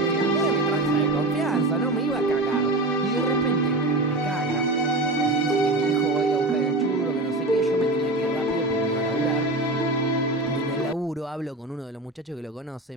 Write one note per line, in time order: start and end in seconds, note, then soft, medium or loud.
0.00 0.18 E3 medium
0.00 0.18 C4 medium
0.00 0.20 C4 medium
0.00 1.48 G4 medium
0.20 1.50 D3 medium
0.20 1.50 G3 medium
0.20 1.51 B3 medium
0.20 0.86 E4 medium
0.86 1.52 D4 medium
1.52 6.78 D3 medium
1.52 6.78 B3 medium
1.52 2.19 B3 medium
1.52 4.14 G4 medium
2.19 2.52 G4 medium
2.52 3.18 B3 medium
3.17 3.84 E4 medium
3.83 4.50 D4 medium
4.18 6.80 F#5 medium
4.50 5.16 E4 medium
5.17 5.50 D4 medium
5.50 5.83 G4 medium
5.83 6.16 D4 medium
6.16 6.49 G4 medium
6.49 6.82 B3 medium
6.81 10.93 C3 medium
6.81 10.93 A3 medium
6.81 7.48 C4 medium
6.81 10.93 E4 medium
7.48 7.81 A4 medium
7.81 8.48 C4 medium
8.48 9.14 E4 medium
9.14 9.80 D4 medium
9.80 10.47 E4 medium
10.47 10.80 C4 medium
10.80 10.93 F#4 medium